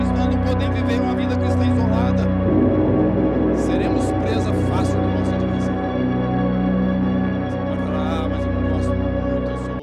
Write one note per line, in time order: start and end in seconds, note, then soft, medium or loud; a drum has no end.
0.00 9.80 B1 medium
0.00 9.80 F#2 medium
0.00 9.80 F#3 medium
0.00 9.80 B3 medium
0.00 9.80 C#4 medium
0.00 9.80 B4 medium
0.00 9.80 C#5 medium
0.00 9.80 F#5 medium
2.46 tam-tam medium